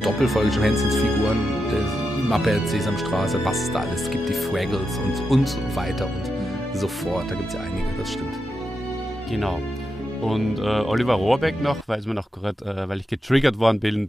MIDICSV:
0, 0, Header, 1, 11, 480
1, 0, Start_track
1, 0, Key_signature, 3, "major"
1, 0, Tempo, 725514
1, 118, Time_signature, 3, 2, 24, 8
1, 1559, Tempo, 746269
1, 2519, Tempo, 784314
1, 4919, Tempo, 743494
1, 5879, Tempo, 722892
1, 7573, End_track
2, 0, Start_track
2, 0, Title_t, "Violin section"
2, 0, Program_c, 0, 48
2, 0, Note_on_c, 0, 92, 94
2, 114, Note_on_c, 0, 93, 105
2, 116, Note_off_c, 0, 92, 0
2, 350, Note_on_c, 0, 92, 125
2, 356, Note_off_c, 0, 93, 0
2, 831, Note_on_c, 0, 85, 100
2, 835, Note_off_c, 0, 92, 0
2, 1064, Note_on_c, 0, 86, 110
2, 1073, Note_off_c, 0, 85, 0
2, 1542, Note_off_c, 0, 86, 0
2, 1547, Note_on_c, 0, 88, 118
2, 1671, Note_off_c, 0, 88, 0
2, 1674, Note_on_c, 0, 90, 96
2, 1789, Note_on_c, 0, 93, 94
2, 1794, Note_off_c, 0, 90, 0
2, 1911, Note_off_c, 0, 93, 0
2, 1915, Note_on_c, 0, 92, 85
2, 2029, Note_on_c, 0, 93, 97
2, 2034, Note_off_c, 0, 92, 0
2, 2515, Note_off_c, 0, 93, 0
2, 2517, Note_on_c, 0, 92, 86
2, 2986, Note_off_c, 0, 92, 0
2, 2993, Note_on_c, 0, 92, 89
2, 3471, Note_off_c, 0, 92, 0
2, 3484, Note_on_c, 0, 90, 69
2, 4208, Note_off_c, 0, 90, 0
2, 4452, Note_on_c, 0, 73, 58
2, 4668, Note_off_c, 0, 73, 0
2, 4684, Note_on_c, 0, 71, 55
2, 5879, Note_off_c, 0, 71, 0
2, 5891, Note_on_c, 0, 73, 57
2, 6356, Note_on_c, 0, 77, 56
2, 6362, Note_off_c, 0, 73, 0
2, 6835, Note_off_c, 0, 77, 0
2, 6837, Note_on_c, 0, 73, 61
2, 7317, Note_off_c, 0, 73, 0
2, 7317, Note_on_c, 0, 71, 62
2, 7573, Note_off_c, 0, 71, 0
2, 7573, End_track
3, 0, Start_track
3, 0, Title_t, "Flute"
3, 0, Program_c, 1, 73
3, 3, Note_on_c, 1, 80, 103
3, 117, Note_off_c, 1, 80, 0
3, 121, Note_on_c, 1, 81, 100
3, 359, Note_on_c, 1, 80, 96
3, 369, Note_off_c, 1, 81, 0
3, 843, Note_on_c, 1, 73, 84
3, 853, Note_off_c, 1, 80, 0
3, 1073, Note_on_c, 1, 74, 90
3, 1083, Note_off_c, 1, 73, 0
3, 1556, Note_off_c, 1, 74, 0
3, 1561, Note_on_c, 1, 76, 94
3, 1673, Note_on_c, 1, 78, 87
3, 1683, Note_off_c, 1, 76, 0
3, 1798, Note_on_c, 1, 81, 98
3, 1807, Note_off_c, 1, 78, 0
3, 1911, Note_on_c, 1, 80, 84
3, 1920, Note_off_c, 1, 81, 0
3, 2030, Note_on_c, 1, 81, 97
3, 2040, Note_off_c, 1, 80, 0
3, 2513, Note_off_c, 1, 81, 0
3, 2517, Note_on_c, 1, 80, 64
3, 2821, Note_off_c, 1, 80, 0
3, 2999, Note_on_c, 1, 80, 93
3, 3485, Note_on_c, 1, 78, 69
3, 3494, Note_off_c, 1, 80, 0
3, 4208, Note_off_c, 1, 78, 0
3, 7573, End_track
4, 0, Start_track
4, 0, Title_t, "Violin section"
4, 0, Program_c, 2, 48
4, 0, Note_on_c, 2, 69, 90
4, 0, Note_on_c, 2, 74, 85
4, 97, Note_off_c, 2, 74, 0
4, 112, Note_on_c, 2, 73, 70
4, 113, Note_on_c, 2, 68, 84
4, 116, Note_off_c, 2, 69, 0
4, 587, Note_off_c, 2, 68, 0
4, 596, Note_off_c, 2, 73, 0
4, 597, Note_on_c, 2, 77, 71
4, 599, Note_on_c, 2, 68, 74
4, 1068, Note_off_c, 2, 68, 0
4, 1068, Note_off_c, 2, 77, 0
4, 1074, Note_on_c, 2, 65, 86
4, 1075, Note_on_c, 2, 77, 84
4, 1545, Note_on_c, 2, 64, 69
4, 1545, Note_on_c, 2, 73, 75
4, 1547, Note_off_c, 2, 77, 0
4, 1556, Note_off_c, 2, 65, 0
4, 2016, Note_off_c, 2, 64, 0
4, 2024, Note_on_c, 2, 64, 76
4, 2026, Note_on_c, 2, 71, 61
4, 2028, Note_off_c, 2, 73, 0
4, 2514, Note_off_c, 2, 71, 0
4, 2517, Note_on_c, 2, 73, 73
4, 2974, Note_off_c, 2, 64, 0
4, 2998, Note_off_c, 2, 73, 0
4, 3000, Note_on_c, 2, 66, 65
4, 3001, Note_on_c, 2, 71, 69
4, 3712, Note_off_c, 2, 71, 0
4, 3726, Note_off_c, 2, 66, 0
4, 3726, Note_on_c, 2, 73, 63
4, 3950, Note_off_c, 2, 73, 0
4, 3973, Note_on_c, 2, 74, 82
4, 4438, Note_off_c, 2, 74, 0
4, 4448, Note_on_c, 2, 76, 73
4, 4919, Note_off_c, 2, 76, 0
4, 4924, Note_on_c, 2, 81, 71
4, 5402, Note_off_c, 2, 81, 0
4, 5404, Note_on_c, 2, 78, 88
4, 5871, Note_on_c, 2, 77, 62
4, 5880, Note_off_c, 2, 78, 0
4, 6349, Note_on_c, 2, 73, 58
4, 6352, Note_off_c, 2, 77, 0
4, 6586, Note_off_c, 2, 73, 0
4, 6595, Note_on_c, 2, 71, 61
4, 6835, Note_off_c, 2, 71, 0
4, 6835, Note_on_c, 2, 73, 59
4, 7313, Note_on_c, 2, 74, 69
4, 7316, Note_off_c, 2, 73, 0
4, 7556, Note_off_c, 2, 74, 0
4, 7573, End_track
5, 0, Start_track
5, 0, Title_t, "Oboe"
5, 0, Program_c, 3, 68
5, 0, Note_on_c, 3, 71, 88
5, 126, Note_on_c, 3, 68, 90
5, 135, Note_off_c, 3, 71, 0
5, 1563, Note_on_c, 3, 71, 81
5, 1573, Note_off_c, 3, 68, 0
5, 2511, Note_off_c, 3, 71, 0
5, 2515, Note_on_c, 3, 71, 61
5, 2820, Note_off_c, 3, 71, 0
5, 2992, Note_on_c, 3, 73, 66
5, 3456, Note_off_c, 3, 73, 0
5, 3485, Note_on_c, 3, 73, 69
5, 4226, Note_off_c, 3, 73, 0
5, 7573, End_track
6, 0, Start_track
6, 0, Title_t, "French horn section"
6, 0, Program_c, 4, 60
6, 0, Note_on_c, 4, 68, 95
6, 115, Note_on_c, 4, 57, 93
6, 116, Note_off_c, 4, 68, 0
6, 356, Note_off_c, 4, 57, 0
6, 361, Note_on_c, 4, 68, 105
6, 840, Note_off_c, 4, 68, 0
6, 841, Note_on_c, 4, 61, 89
6, 1074, Note_off_c, 4, 61, 0
6, 1083, Note_on_c, 4, 74, 83
6, 1554, Note_on_c, 4, 64, 86
6, 1561, Note_off_c, 4, 74, 0
6, 1674, Note_off_c, 4, 64, 0
6, 1681, Note_on_c, 4, 66, 74
6, 1795, Note_off_c, 4, 66, 0
6, 1802, Note_on_c, 4, 69, 91
6, 1915, Note_on_c, 4, 68, 87
6, 1918, Note_off_c, 4, 69, 0
6, 2034, Note_off_c, 4, 68, 0
6, 2034, Note_on_c, 4, 69, 105
6, 2518, Note_off_c, 4, 69, 0
6, 2518, Note_on_c, 4, 68, 80
6, 2985, Note_off_c, 4, 68, 0
6, 2992, Note_on_c, 4, 68, 83
6, 3471, Note_off_c, 4, 68, 0
6, 3489, Note_on_c, 4, 66, 71
6, 4210, Note_off_c, 4, 66, 0
6, 4444, Note_on_c, 4, 57, 65
6, 4893, Note_off_c, 4, 57, 0
6, 4910, Note_on_c, 4, 61, 82
6, 5395, Note_off_c, 4, 61, 0
6, 5401, Note_on_c, 4, 59, 58
6, 5634, Note_on_c, 4, 57, 60
6, 5640, Note_off_c, 4, 59, 0
6, 5867, Note_on_c, 4, 68, 58
6, 5875, Note_off_c, 4, 57, 0
6, 6108, Note_off_c, 4, 68, 0
6, 6113, Note_on_c, 4, 57, 63
6, 6348, Note_off_c, 4, 57, 0
6, 6360, Note_on_c, 4, 56, 68
6, 6837, Note_off_c, 4, 56, 0
6, 6840, Note_on_c, 4, 53, 57
6, 7078, Note_off_c, 4, 53, 0
6, 7080, Note_on_c, 4, 56, 56
6, 7318, Note_off_c, 4, 56, 0
6, 7323, Note_on_c, 4, 59, 56
6, 7573, Note_off_c, 4, 59, 0
6, 7573, End_track
7, 0, Start_track
7, 0, Title_t, "Clarinet"
7, 0, Program_c, 5, 71
7, 0, Note_on_c, 5, 64, 75
7, 119, Note_on_c, 5, 65, 96
7, 129, Note_off_c, 5, 64, 0
7, 1547, Note_off_c, 5, 65, 0
7, 1551, Note_on_c, 5, 64, 93
7, 2495, Note_off_c, 5, 64, 0
7, 2515, Note_on_c, 5, 64, 63
7, 2821, Note_off_c, 5, 64, 0
7, 2993, Note_on_c, 5, 62, 72
7, 3457, Note_off_c, 5, 62, 0
7, 3484, Note_on_c, 5, 59, 60
7, 3708, Note_off_c, 5, 59, 0
7, 3732, Note_on_c, 5, 61, 67
7, 3979, Note_on_c, 5, 62, 69
7, 3988, Note_off_c, 5, 61, 0
7, 4451, Note_off_c, 5, 62, 0
7, 4454, Note_on_c, 5, 64, 80
7, 4923, Note_on_c, 5, 69, 69
7, 4932, Note_off_c, 5, 64, 0
7, 5400, Note_on_c, 5, 66, 69
7, 5410, Note_off_c, 5, 69, 0
7, 5885, Note_on_c, 5, 65, 68
7, 5895, Note_off_c, 5, 66, 0
7, 6360, Note_on_c, 5, 61, 58
7, 6370, Note_off_c, 5, 65, 0
7, 6603, Note_on_c, 5, 59, 61
7, 6613, Note_off_c, 5, 61, 0
7, 6838, Note_off_c, 5, 59, 0
7, 6842, Note_on_c, 5, 61, 57
7, 7320, Note_on_c, 5, 62, 74
7, 7330, Note_off_c, 5, 61, 0
7, 7573, Note_off_c, 5, 62, 0
7, 7573, End_track
8, 0, Start_track
8, 0, Title_t, "Cello section"
8, 0, Program_c, 6, 48
8, 0, Note_on_c, 6, 45, 109
8, 88, Note_off_c, 6, 45, 0
8, 113, Note_on_c, 6, 37, 98
8, 1065, Note_on_c, 6, 38, 80
8, 1075, Note_off_c, 6, 37, 0
8, 1542, Note_off_c, 6, 38, 0
8, 1549, Note_on_c, 6, 40, 82
8, 2994, Note_off_c, 6, 40, 0
8, 2994, Note_on_c, 6, 47, 72
8, 3721, Note_on_c, 6, 61, 70
8, 3723, Note_off_c, 6, 47, 0
8, 3947, Note_off_c, 6, 61, 0
8, 3964, Note_on_c, 6, 62, 81
8, 4441, Note_on_c, 6, 64, 94
8, 4443, Note_off_c, 6, 62, 0
8, 4914, Note_on_c, 6, 69, 80
8, 4916, Note_off_c, 6, 64, 0
8, 5397, Note_off_c, 6, 69, 0
8, 5400, Note_on_c, 6, 66, 82
8, 5878, Note_off_c, 6, 66, 0
8, 5878, Note_on_c, 6, 65, 77
8, 6349, Note_on_c, 6, 61, 70
8, 6356, Note_off_c, 6, 65, 0
8, 6586, Note_off_c, 6, 61, 0
8, 6594, Note_on_c, 6, 59, 66
8, 6832, Note_on_c, 6, 61, 66
8, 6835, Note_off_c, 6, 59, 0
8, 7314, Note_off_c, 6, 61, 0
8, 7318, Note_on_c, 6, 62, 91
8, 7554, Note_off_c, 6, 62, 0
8, 7573, End_track
9, 0, Start_track
9, 0, Title_t, "Grand piano"
9, 0, Program_c, 7, 0
9, 0, Control_c, 7, 64, 127
9, 0, Note_on_c, 7, 33, 87
9, 0, Note_on_c, 7, 59, 62
9, 0, Note_on_c, 7, 64, 63
9, 0, Note_on_c, 7, 69, 66
9, 91, Note_off_c, 7, 59, 0
9, 94, Note_off_c, 7, 64, 0
9, 95, Note_off_c, 7, 69, 0
9, 122, Note_on_c, 7, 37, 84
9, 129, Control_c, 7, 64, 0
9, 133, Note_off_c, 7, 33, 0
9, 248, Control_c, 7, 64, 127
9, 587, Note_off_c, 7, 37, 0
9, 606, Note_on_c, 7, 61, 60
9, 608, Note_on_c, 7, 65, 60
9, 608, Note_on_c, 7, 68, 64
9, 1054, Note_off_c, 7, 61, 0
9, 1055, Note_off_c, 7, 65, 0
9, 1055, Note_off_c, 7, 68, 0
9, 1077, Note_on_c, 7, 49, 57
9, 1082, Note_on_c, 7, 65, 53
9, 1083, Note_on_c, 7, 68, 66
9, 1532, Note_off_c, 7, 49, 0
9, 1534, Note_off_c, 7, 65, 0
9, 1534, Note_off_c, 7, 68, 0
9, 1556, Note_on_c, 7, 40, 81
9, 1570, Control_c, 7, 64, 0
9, 1662, Control_c, 7, 64, 127
9, 2019, Note_off_c, 7, 40, 0
9, 2041, Note_on_c, 7, 59, 54
9, 2042, Note_on_c, 7, 64, 53
9, 2046, Note_on_c, 7, 76, 63
9, 2495, Note_off_c, 7, 59, 0
9, 2496, Note_off_c, 7, 64, 0
9, 2498, Note_off_c, 7, 76, 0
9, 2522, Note_on_c, 7, 59, 48
9, 2528, Note_on_c, 7, 64, 45
9, 2530, Note_on_c, 7, 76, 46
9, 2975, Note_off_c, 7, 59, 0
9, 2978, Note_off_c, 7, 64, 0
9, 2980, Note_off_c, 7, 76, 0
9, 3007, Note_on_c, 7, 35, 63
9, 3009, Control_c, 7, 64, 0
9, 3109, Control_c, 7, 64, 127
9, 3474, Note_off_c, 7, 35, 0
9, 3490, Note_on_c, 7, 59, 51
9, 3492, Note_on_c, 7, 50, 50
9, 3493, Note_on_c, 7, 73, 49
9, 3945, Note_off_c, 7, 59, 0
9, 3946, Note_off_c, 7, 50, 0
9, 3946, Note_off_c, 7, 73, 0
9, 3976, Note_on_c, 7, 59, 45
9, 3977, Note_on_c, 7, 62, 46
9, 3982, Note_on_c, 7, 71, 53
9, 4425, Note_off_c, 7, 59, 0
9, 4425, Note_off_c, 7, 62, 0
9, 4428, Note_off_c, 7, 71, 0
9, 4453, Note_on_c, 7, 33, 57
9, 4458, Control_c, 7, 64, 0
9, 4575, Control_c, 7, 64, 127
9, 4908, Note_off_c, 7, 33, 0
9, 4925, Note_on_c, 7, 59, 39
9, 4928, Note_on_c, 7, 64, 42
9, 4931, Note_on_c, 7, 69, 51
9, 5377, Note_off_c, 7, 59, 0
9, 5378, Note_off_c, 7, 64, 0
9, 5380, Note_off_c, 7, 69, 0
9, 5406, Note_on_c, 7, 59, 44
9, 5409, Note_on_c, 7, 69, 39
9, 5411, Note_on_c, 7, 64, 39
9, 5855, Note_off_c, 7, 59, 0
9, 5856, Note_off_c, 7, 69, 0
9, 5857, Note_off_c, 7, 64, 0
9, 5883, Note_on_c, 7, 37, 58
9, 5890, Control_c, 7, 64, 0
9, 5991, Control_c, 7, 64, 127
9, 6344, Note_off_c, 7, 37, 0
9, 6364, Note_on_c, 7, 56, 39
9, 6366, Note_on_c, 7, 61, 38
9, 6370, Note_on_c, 7, 68, 43
9, 6813, Note_off_c, 7, 56, 0
9, 6814, Note_off_c, 7, 61, 0
9, 6815, Note_off_c, 7, 68, 0
9, 6842, Note_on_c, 7, 56, 42
9, 6848, Note_on_c, 7, 61, 41
9, 6850, Note_on_c, 7, 68, 49
9, 7293, Note_off_c, 7, 56, 0
9, 7296, Note_off_c, 7, 61, 0
9, 7297, Note_off_c, 7, 68, 0
9, 7325, Note_on_c, 7, 40, 57
9, 7329, Control_c, 7, 64, 0
9, 7435, Control_c, 7, 64, 127
9, 7573, Note_off_c, 7, 40, 0
9, 7573, End_track
10, 0, Start_track
10, 0, Title_t, "Viola section"
10, 0, Program_c, 8, 48
10, 0, Note_on_c, 8, 62, 81
10, 0, Note_on_c, 8, 64, 87
10, 107, Note_off_c, 8, 64, 0
10, 111, Note_on_c, 8, 65, 83
10, 112, Note_on_c, 8, 61, 77
10, 116, Note_off_c, 8, 62, 0
10, 585, Note_off_c, 8, 61, 0
10, 586, Note_off_c, 8, 65, 0
10, 593, Note_on_c, 8, 61, 89
10, 596, Note_on_c, 8, 65, 86
10, 831, Note_off_c, 8, 61, 0
10, 840, Note_on_c, 8, 59, 82
10, 1066, Note_off_c, 8, 65, 0
10, 1078, Note_off_c, 8, 59, 0
10, 1079, Note_on_c, 8, 57, 77
10, 1080, Note_on_c, 8, 65, 73
10, 1316, Note_on_c, 8, 56, 79
10, 1318, Note_off_c, 8, 57, 0
10, 1550, Note_off_c, 8, 65, 0
10, 1551, Note_off_c, 8, 56, 0
10, 1558, Note_on_c, 8, 68, 81
10, 1559, Note_on_c, 8, 56, 80
10, 2025, Note_off_c, 8, 56, 0
10, 2034, Note_off_c, 8, 68, 0
10, 2037, Note_on_c, 8, 61, 81
10, 2037, Note_on_c, 8, 66, 78
10, 2274, Note_on_c, 8, 59, 66
10, 2275, Note_off_c, 8, 61, 0
10, 2510, Note_off_c, 8, 59, 0
10, 2517, Note_on_c, 8, 64, 72
10, 2518, Note_on_c, 8, 59, 70
10, 2519, Note_off_c, 8, 66, 0
10, 2751, Note_off_c, 8, 59, 0
10, 2756, Note_on_c, 8, 61, 75
10, 2997, Note_off_c, 8, 64, 0
10, 2998, Note_off_c, 8, 61, 0
10, 3000, Note_on_c, 8, 50, 71
10, 3000, Note_on_c, 8, 59, 68
10, 4294, Note_off_c, 8, 50, 0
10, 4319, Note_off_c, 8, 59, 0
10, 4454, Note_on_c, 8, 57, 56
10, 4454, Note_on_c, 8, 64, 63
10, 4898, Note_off_c, 8, 57, 0
10, 4920, Note_on_c, 8, 61, 65
10, 5161, Note_off_c, 8, 61, 0
10, 5163, Note_on_c, 8, 59, 58
10, 5378, Note_off_c, 8, 64, 0
10, 5400, Note_off_c, 8, 59, 0
10, 5400, Note_on_c, 8, 57, 59
10, 5402, Note_on_c, 8, 62, 53
10, 5640, Note_off_c, 8, 57, 0
10, 5646, Note_on_c, 8, 57, 57
10, 5879, Note_off_c, 8, 62, 0
10, 5884, Note_on_c, 8, 61, 62
10, 6121, Note_off_c, 8, 61, 0
10, 6122, Note_on_c, 8, 68, 61
10, 6345, Note_off_c, 8, 57, 0
10, 6363, Note_on_c, 8, 53, 63
10, 7315, Note_on_c, 8, 56, 58
10, 7320, Note_off_c, 8, 53, 0
10, 7573, Note_off_c, 8, 56, 0
10, 7573, Note_off_c, 8, 68, 0
10, 7573, End_track
11, 0, Start_track
11, 0, Title_t, "Double bass section"
11, 0, Program_c, 10, 48
11, 0, Note_on_c, 10, 33, 86
11, 90, Note_off_c, 10, 33, 0
11, 114, Note_on_c, 10, 37, 95
11, 1070, Note_on_c, 10, 38, 70
11, 1075, Note_off_c, 10, 37, 0
11, 1545, Note_off_c, 10, 38, 0
11, 1552, Note_on_c, 10, 28, 82
11, 2995, Note_off_c, 10, 28, 0
11, 2998, Note_on_c, 10, 35, 73
11, 4318, Note_off_c, 10, 35, 0
11, 4446, Note_on_c, 10, 33, 67
11, 5374, Note_off_c, 10, 33, 0
11, 5401, Note_on_c, 10, 35, 58
11, 5878, Note_off_c, 10, 35, 0
11, 5878, Note_on_c, 10, 37, 58
11, 6816, Note_off_c, 10, 37, 0
11, 6838, Note_on_c, 10, 38, 54
11, 7317, Note_off_c, 10, 38, 0
11, 7319, Note_on_c, 10, 40, 65
11, 7573, Note_off_c, 10, 40, 0
11, 7573, End_track
0, 0, End_of_file